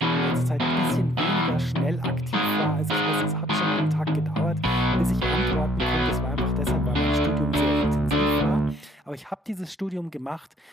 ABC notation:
X:1
M:4/4
L:1/8
Q:1/4=104
K:Bphr
V:1 name="Overdriven electric guitar" clef=bass
[E,,B,,E,] [E,,B,,] [E,,B,,E,] [E,,B,,] [E,,B,,E,] [E,,B,,] [E,,B,,] [E,,B,,] | [^G,,^D,^G,] [G,,D,] [G,,D,G,] [G,,D,] [G,,D,G,] [G,,D,] [G,,D,] [G,,D,] | [B,,F,B,] [B,,F,] [B,,F,B,] [B,,F,] [B,,F,B,] [B,,F,] [B,,F,] [B,,F,] | [D,A,D] [D,A,] [D,A,D] [D,A,] [D,A,D] [D,A,] z2 |]
V:2 name="Fingered electric bass" clef=bass
z8 | z8 | B,,, B,,, B,,, B,,, B,,, B,,, B,,, ^C,, | D,, D,, D,, D,, D,, D,, z2 |]